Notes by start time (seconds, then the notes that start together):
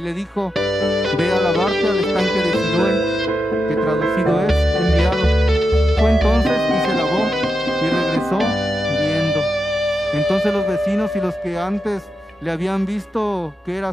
0.56 G2 G3 D4 B4 D5
0.81 G3 D4 A4
1.05 G3 D4 G4 B4
1.19 B4
1.29 G3 D4 B4
1.54 G3 D4 A4 B4
1.68 G4
1.79 G3 D4 D5
2.04 G3 D4 A4
2.19 B4
2.29 G3 D4 B4
2.53 A2 A3 E4 C5
2.77 A3 E4 B4
3.02 A3 E4 C5
3.27 A3 E4 C5
3.51 A3 E4 C5
3.76 A3 E4 C5
4.00 A3 E4 C5
4.25 D3 A3 F#4 D5
4.49 D2 D5
4.74 A3 F#4 D5
4.88 D2
4.98 A3 F#4 A4 B4
5.13 B4
5.22 D2 A3 F#4 D5
5.47 A3 F#4 A4
5.72 D2 A3 F#4 D5
5.96 D2 A3 F#4 D5 E5
6.20 C2 A3 F#4 D5
6.45 D#3 C4 G4 D#5
6.69 C4 G4 F#5
6.85 C5
6.94 C4 G4 D#5
7.18 C4 G4 D#5
7.33 B4
7.43 C4 G4 C5 D#5
7.67 C4 G4 D#5
7.92 C4 G4 D#5
8.16 C4 G4 D#5
8.39 G2 B3 G4 D5
8.45 D5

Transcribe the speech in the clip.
le dijo, ve a lavarte al estanque de Siloé, que traducido es enviado. Fue entonces y se lavó y regresó viendo. Entonces los vecinos y los que antes le habían visto que era